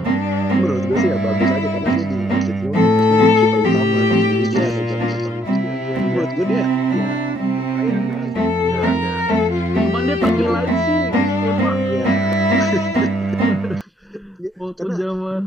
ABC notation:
X:1
M:3/4
L:1/16
Q:1/4=66
K:Cmix
V:1 name="Cello"
D2 C2 E6 z2 | A4 G4 F4 | E8- E2 z2 | A2 B2 A F G2 F D E2 |
D2 C2 E6 z2 |]
V:2 name="Cello"
C2 C2 C2 C2 C2 C2 | C2 C2 C2 C2 D2 D2 | C2 C2 C2 D2 C2 B,2 | C2 C2 C2 C2 C2 C2 |
C2 C2 C2 C2 C2 C2 |]
V:3 name="Cello"
B,2 B,2 B,2 B,2 B,2 B,2 | F,2 F,2 F,2 F,2 B,2 B,2 | G,2 G,2 G,2 G,2 G,2 G,2 | A,2 A,2 A,2 A,2 A,2 A,2 |
B,2 B,2 B,2 B,2 B,2 B,2 |]
V:4 name="Cello" clef=bass
G,,4 G,,4 G,,4 | A,,4 A,,4 B,,4 | C,4 C,4 C,4 | F,,4 F,,4 F,,4 |
G,,4 G,,4 G,,4 |]